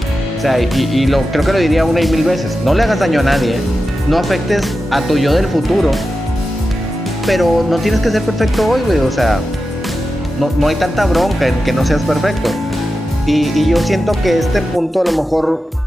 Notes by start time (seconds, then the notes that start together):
0.01 A1 A2 E3 A3 C#4 C#5, kick, crash
0.05 E4
0.36 A1 E5, open hi-hat
0.72 A1 E5, open hi-hat
1.06 A2 E3 A3 C#4 E4 E5, kick, open hi-hat
1.42 A1 F#5, snare, open hi-hat
1.78 F#1 E5, open hi-hat
2.11 A1 A2 E3 A3 C#4, open hi-hat
2.15 E4 C#5
2.47 A1, open hi-hat
2.81 B1 B2 F#3 A3 B3 D4 B4, kick, open hi-hat
2.85 F#4
3.17 B1, open hi-hat
3.52 B1, open hi-hat
3.57 G#4
3.88 B1 B2 F#3 A3 D4 F#4, kick, open hi-hat
4.24 B1 A4, snare, open hi-hat
4.59 B4, kick, open hi-hat
4.94 B1 B2 F#3 A3 D4 B4, open hi-hat
4.98 F#4
5.30 F#2, open hi-hat
5.64 A1 A2 E3 A3 C#4 E4, kick, open hi-hat
5.68 E5
6.00 A1 F#5, open hi-hat
6.36 A1, open hi-hat
6.70 A2 E3 A3 C#4 E4 F#5, kick, open hi-hat
7.06 A1 G#5, snare, open hi-hat
7.42 F#1 F#5, open hi-hat
7.76 A1 A2 E3 A3 C#4 E5, open hi-hat
7.80 E4
8.13 A1, snare, open hi-hat
8.47 E1 E3 B3 D4 G#4 D5, kick, open hi-hat
8.83 E1, open hi-hat
8.87 C#5
9.19 E1 B4, open hi-hat
9.54 E1 E3 B3 D4 G#4, kick, open hi-hat
9.88 E1 C#5, snare, open hi-hat
10.25 D5, kick, open hi-hat
10.59 E1 E3 B3 D4 G#4 D5, open hi-hat
10.94 B1, open hi-hat
11.31 A1 A2 E3 A3 C#4 E4 A5, kick, open hi-hat
11.65 A1, open hi-hat
12.00 A1 A5, open hi-hat
12.36 A2 E3 A3 C#4 E4, kick, open hi-hat
12.70 A1, snare, open hi-hat
12.76 G#5
13.07 F#1, open hi-hat
13.42 A1 A2 E3 A3 C#4, open hi-hat
13.46 E4 G#5
13.77 A1, open hi-hat
14.12 B1 B2 F#3 A3 B3 D4, kick, open hi-hat
14.16 F#4 F#5
14.50 B1, open hi-hat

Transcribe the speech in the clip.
O sea, y, lo, creo que lo diría una y mil veces, no le hagas daño a nadie, no afectes a tu yo del futuro pero no tienes que ser perfecto hoy, güey. O sea, no, no, hay tanta bronca en que no seas perfecto. Y, y yo siento que este punto a lo mejor